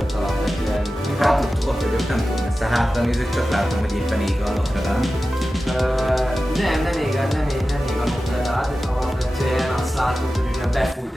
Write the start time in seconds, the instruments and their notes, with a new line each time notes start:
Already playing: string section G3 D4 E4 B4, harp E4 A4 B4 E5
0.01 808-style bass G1, supersaw synth B3 D4 E4 G4 B4, harp D5, kick
0.10 harp G4, closed hi-hat
0.20 harp D5
0.29 808-style bass G1, supersaw synth B3 D4 E4 G4 D5, grand piano B4, harp B4, closed hi-hat
0.39 harp E4
0.47 harp E4, snare, closed hi-hat
0.58 808-style bass G1, supersaw synth B3 D4 E4 G4 D5, harp G4, grand piano A4
0.66 808-style bass G1, supersaw synth B3 D4 E4 G4 G5, harp B4, closed hi-hat
0.77 grand piano A4, harp D5, kick
0.86 harp G4, closed hi-hat
0.96 808-style bass G2, supersaw synth B3 D4 E4 G4 D5, harp D5
1.04 harp B4, closed hi-hat
1.15 harp E4
1.23 808-style bass B1, string section A3 B3, supersaw synth B3 D4 F#4 A4 D5, harp F#4, grand piano A4, kick, closed hi-hat
1.34 harp A4
1.43 grand piano G4, harp B4, closed hi-hat
1.53 808-style bass B1, supersaw synth B3 D4 F#4 A4 B4, harp D5, kick
1.62 harp A4, closed hi-hat
1.72 harp D5
1.80 808-style bass B1, supersaw synth B3 D4 F#4 A4 D5, grand piano A4, harp B4, closed hi-hat
1.91 harp F#4
2.00 harp F#4, snare, closed hi-hat
2.09 808-style bass B1, supersaw synth B3 D4 F#4 A4 D5, grand piano G4, harp A4
2.18 808-style bass B1, supersaw synth B3 D4 F#4 A4 F#5, harp B4, closed hi-hat
2.28 grand piano F#4, harp D5
2.38 harp A4, closed hi-hat
2.47 808-style bass B1, supersaw synth B3 D4 F#4 A4 D5, harp D5, kick
2.56 harp B4, closed hi-hat
2.66 harp F#4
2.75 808-style bass D2, string section D3 C4 E4 F#4 B4, supersaw synth C4 E4 F#4 B4 D5, grand piano C5, kick, closed hi-hat
2.86 harp F#4
2.95 harp A4, grand piano B4, closed hi-hat
3.04 808-style bass D2, supersaw synth C4 E4 F#4 B4 D5, harp B4, kick
3.14 harp F#4, closed hi-hat
3.24 harp B4
3.32 808-style bass D2, supersaw synth C4 E4 F#4 B4 D5, harp A4, grand piano C5, closed hi-hat
3.43 harp E4
3.52 harp E4, snare, closed hi-hat
3.61 808-style bass D2, supersaw synth C4 E4 F#4 B4 D5, harp F#4, grand piano B4
3.71 808-style bass D2, supersaw synth C4 E4 F#4 B4 F#5, harp A4, closed hi-hat
3.81 grand piano B4, harp B4, kick
3.90 harp F#4, closed hi-hat
3.99 808-style bass D2, supersaw synth C4 E4 F#4 B4 D5, harp B4
4.09 harp A4, closed hi-hat
4.19 harp E4
4.28 808-style bass C2, string section C3 G3, supersaw synth C4 E4 G4 B4 E5, grand piano B4, kick, closed hi-hat
4.38 harp G4
4.47 grand piano A4, harp B4, closed hi-hat
4.56 808-style bass C2, supersaw synth C4 E4 G4 B4 D5, harp C5, kick
4.66 harp G4, closed hi-hat
4.76 harp C5, snare
4.84 808-style bass C2, supersaw synth C4 E4 G4 B4 E5, harp B4, grand piano B4, closed hi-hat
4.95 harp E4
5.03 harp E4, snare, closed hi-hat
5.14 808-style bass C2, supersaw synth C4 E4 G4 B4 E5, harp G4, grand piano A4
5.22 808-style bass C2, supersaw synth C4 E4 G4 B4 G5, harp B4, closed hi-hat
5.32 harp C5, grand piano C5
5.41 harp G4, snare, closed hi-hat
5.51 808-style bass C2, supersaw synth C4 E4 G4 B4 G5, harp C5, kick, snare
5.61 harp B4, closed hi-hat
5.67 harp E4, snare
5.79 808-style bass G1, supersaw synth B3 D4 E4 G4 D5, string section D4 E4 B4, harp E4, grand piano B4, kick, closed hi-hat
5.90 harp G4
5.98 grand piano A4, harp B4, closed hi-hat
6.08 808-style bass G1, supersaw synth B3 D4 E4 G4 B4, harp G4, kick
6.17 harp G4, closed hi-hat
6.28 harp D5
6.36 808-style bass G1, supersaw synth B3 D4 E4 G4 D5, grand piano B4, harp B4, closed hi-hat
6.46 harp E4
6.55 harp E4, snare, closed hi-hat
6.65 808-style bass G1, supersaw synth B3 D4 E4 G4 D5, harp G4, grand piano A4
6.74 808-style bass G1, supersaw synth B3 D4 E4 G4 G5, harp B4, closed hi-hat
6.84 harp G4, grand piano A4, kick
6.93 harp G4, closed hi-hat
7.03 808-style bass G2, supersaw synth B3 D4 E4 G4 D5, harp D5
7.12 harp B4, closed hi-hat
7.22 harp E4
7.31 808-style bass B1, string section A3 B3, supersaw synth B3 D4 F#4 A4 D5, harp F#4, grand piano A4, kick, closed hi-hat
7.41 harp A4
7.50 grand piano G4, harp B4, closed hi-hat
7.60 808-style bass B1, supersaw synth B3 D4 F#4 A4 B4, kick
7.69 harp A4, closed hi-hat
7.79 harp D5
7.88 808-style bass B1, supersaw synth B3 D4 F#4 A4 D5, grand piano A4, harp B4, closed hi-hat
7.98 harp F#4
8.07 harp F#4, snare, closed hi-hat
8.17 808-style bass B1, supersaw synth B3 D4 F#4 A4 D5, grand piano G4, harp A4
8.26 808-style bass B1, supersaw synth B3 D4 F#4 A4 F#5, harp B4, closed hi-hat
8.36 grand piano F#4, harp A4
8.45 harp A4, closed hi-hat
8.55 808-style bass B1, supersaw synth B3 D4 F#4 A4 D5, harp D5, kick
8.64 harp B4, closed hi-hat
8.74 harp F#4
8.83 808-style bass D2, string section D3 C4 E4 F#4 B4, supersaw synth C4 E4 F#4 B4 D5, harp E4, grand piano B4, kick, closed hi-hat
8.93 harp F#4
9.02 grand piano A4, harp A4, closed hi-hat
9.12 808-style bass D2, supersaw synth C4 E4 F#4 B4 D5, harp F#4, kick
9.21 harp F#4, closed hi-hat
9.31 harp B4
9.40 808-style bass D2, supersaw synth C4 E4 F#4 B4 D5, harp A4, grand piano B4, closed hi-hat
9.50 harp E4
9.59 harp E4, snare, closed hi-hat
9.69 808-style bass D2, supersaw synth C4 E4 F#4 B4 D5, harp F#4, grand piano A4
9.78 808-style bass D2, supersaw synth C4 E4 F#4 B4 F#5, harp A4, closed hi-hat
9.88 grand piano A4, kick
9.97 harp F#4, closed hi-hat
10.07 808-style bass D2, supersaw synth C4 E4 F#4 B4 D5, harp B4
10.16 harp A4, closed hi-hat
10.26 harp E4
10.35 808-style bass C2, string section C3 G3, supersaw synth C4 E4 G4 B4 E5, harp E4, grand piano C5, kick, closed hi-hat
10.45 harp G4
10.54 harp B4, grand piano B4, closed hi-hat
10.64 808-style bass C2, supersaw synth C4 E4 G4 B4 D5, harp G4, kick
10.73 harp G4, closed hi-hat
10.83 harp C5, snare